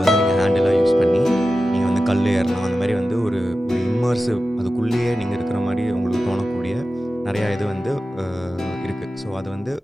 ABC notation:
X:1
M:6/8
L:1/8
Q:3/8=49
K:Em
V:1 name="Five-string banjo"
e4- e z | z6 | z6 | z6 |]
V:2 name="Harmonium"
[G,EB]6 | z6 | z6 | z6 |]
V:3 name="Steel-string acoustic guitar" clef=bass
[E,,B,,E,G,B,E]3 [E,,B,,E,G,B,E]3 | [E,,B,,E,B,EF]3 [E,,B,,E,B,EF]3 | [E,,B,,E,B,EF]3 [E,,B,,E,B,EF]3 | [C,E,G,EG]3 [C,E,G,EG]3 |]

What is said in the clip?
வந்து நீங்கள் ஹேண்டிலாக யூஸ் பண்ணி நீங்கள் வந்து கல் ஏறலாம். அந்த மாதிரி வந்து ஒரு ஒரு இம்மர்சிவ் அதுக்குள்ளேயே நீங்கள் இருக்கிற மாதிரி உங்களுக்கு தோணக்கூடிய நிறையா இது வந்து இருக்குது ஸோ அது வந்து